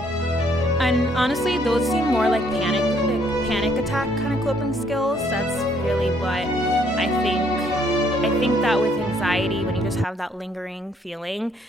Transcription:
Already playing: E2 E3 G#3 B3 E4 G#4 E5
0.00 E1
0.19 B3 B4
0.40 G#3 G#4 D5
0.61 B3 E4 B4 C#5
0.85 G#3 G#4 B4
1.05 B3 G#4 B4
1.25 D2 D3 D4 F#4 B4
1.49 B3 D4
1.69 D4 F#4
1.89 B3 D4 F#4
2.12 D4 F#4 B4
2.34 B3 D4 F#4
2.53 D3 F3 A3 F4 D5
2.76 A3 D4 A4
2.97 F3 F4 C#5
3.18 A3 D4 B4
3.40 F3 F4 A4
3.61 A3 D4 F4
3.83 A1 A2 A3 C#4 E4 A4
4.05 C#4 A4
4.27 A3 E4
4.49 C#4 A4
4.71 A3 B3 E4 A4
4.92 A3 C#4 E4 A4
5.14 E1 E2 E3 G#3 B3 G#4 E5
5.35 B3 B4
5.57 G#3 G#4 C#5
5.79 B3 E4 B4
6.01 G#3 G#4 B4
6.22 B3 G#4 B4
6.43 D2 D3 F#3 D4 F#4 F#5
6.64 B3 D4 B4
6.85 D4 F#4 E5
7.08 B3 D4 F#4
7.29 D4 F#4 B4
7.51 B3 D4 F#4
7.72 D2 D3 F3 A3 D4 F4 D5
7.94 A4
8.12 C#5
8.34 D4 B4
8.57 A4
8.79 F4
9.00 A1 A2 E3 C#4 E4 A4
9.07 A2
9.15 A2
9.23 A2
9.32 A2
9.38 A2
9.44 A2 E4
9.54 A2
9.61 A2
9.66 A2 C#4
9.77 A2
9.84 A2
9.89 A2 A4
9.99 A2

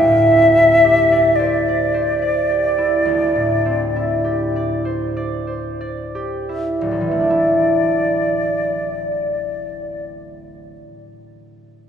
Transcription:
Already playing: D2 C4 E4 G4 C5 D5 E5
0.04 A2
0.31 C4
0.58 E4
0.84 G4
1.12 D5
1.36 C5 D5
1.68 D5
1.94 C5
2.22 D5
2.50 G4
2.78 E4
3.05 D2
3.36 A2
3.66 C4
3.96 E4
4.24 G4
4.56 D5
4.85 C5
5.17 D5
5.47 C5
5.81 D5
6.15 G4
6.49 E4
6.80 D1 D5
6.91 A1
7.01 E3
7.11 A3
7.20 D4
7.30 E4

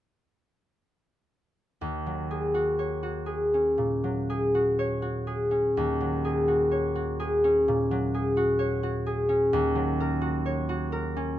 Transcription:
1.81 D#2
2.06 F#3
2.31 G#4
2.54 F#4
2.79 C#5
3.03 F#4
3.26 G#4
3.54 C#4
3.78 A#2
4.04 F#3
4.30 G#4
4.55 F#4
4.79 C#5
5.02 F#4
5.27 G#4
5.51 C#4
5.77 D#2
6.01 F#3
6.25 G#4
6.48 F#4
6.71 C#5
6.95 F#4
7.20 G#4
7.44 C#4
7.68 A#2
7.91 F#3
8.14 G#4
8.37 F#4
8.59 C#5
8.83 F#4
9.06 G#4
9.29 C#4
9.53 D#2
9.75 F#3
10.00 A#4
10.21 F#4
10.46 C#5
10.69 F#4
10.92 A#4
11.16 C#4

